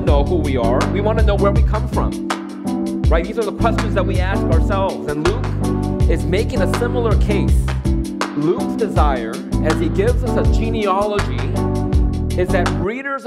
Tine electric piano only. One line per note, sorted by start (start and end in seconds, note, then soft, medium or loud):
0.00 0.58 G3 loud
0.00 0.59 B3 medium
0.00 0.59 D4 medium
0.00 0.60 F#4 loud
0.62 1.16 G3 medium
0.62 1.16 B3 medium
0.62 1.16 D4 medium
0.62 1.17 F#4 loud
1.37 1.54 G3 medium
1.37 1.54 B3 medium
1.37 1.54 D4 medium
1.37 1.55 E4 medium
1.91 2.62 G3 medium
1.91 2.62 B3 medium
1.91 2.63 D4 medium
1.91 2.63 E4 medium
2.65 3.54 G3 medium
2.65 3.55 B3 medium
2.65 3.55 C4 medium
2.65 3.56 E4 loud
3.59 4.12 G3 medium
3.59 4.13 B3 medium
3.59 4.13 C4 medium
3.59 4.13 E4 medium
4.32 5.58 A3 loud
4.32 5.58 B3 medium
4.32 5.59 D4 medium
4.32 5.59 F#4 loud
5.61 6.51 G3 loud
5.61 6.51 B3 medium
5.61 6.52 D4 medium
5.61 6.52 F#4 loud
6.55 7.08 G3 medium
6.55 7.09 B3 medium
6.55 7.09 D4 medium
6.55 7.09 F#4 loud
7.29 7.46 G3 medium
7.29 7.46 B3 medium
7.29 7.46 D4 medium
7.29 7.47 E4 loud
7.84 8.55 G3 medium
7.84 8.55 B3 medium
7.84 8.55 D4 medium
7.84 8.55 E4 medium
8.57 9.47 G3 medium
8.57 9.48 B3 medium
8.57 9.48 C4 medium
8.57 9.49 E4 loud
9.51 10.05 G3 medium
9.51 10.05 B3 medium
9.51 10.05 C4 medium
9.51 10.06 E4 medium
10.26 11.51 A3 loud
10.26 11.51 B3 medium
10.26 11.52 D4 medium
10.26 11.52 F#4 loud
11.54 12.44 G3 loud
11.54 12.44 B3 medium
11.54 12.45 D4 medium
11.54 12.45 F#4 loud
12.48 12.85 G3 medium
12.48 12.85 B3 medium
12.48 12.85 D4 medium
12.48 12.85 F#4 loud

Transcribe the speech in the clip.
know who we are, we want to know where we come from, right? These are the questions that we ask ourselves. And Luke is making a similar case Luke's desire, as he gives us a genealogy, is that readers